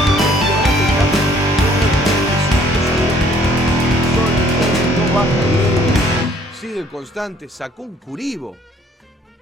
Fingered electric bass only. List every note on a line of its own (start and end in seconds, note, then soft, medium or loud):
0.00 0.14 G1 medium
0.18 0.37 G1 medium
0.42 0.60 G1 medium
0.66 0.84 G1 medium
0.89 1.07 G1 medium
1.12 1.30 G1 medium
1.35 1.53 G1 medium
1.59 1.77 G1 medium
1.82 2.00 G1 medium
2.05 2.23 G1 medium
2.29 2.47 G1 medium
2.52 5.86 E1 medium
5.95 6.15 E1 medium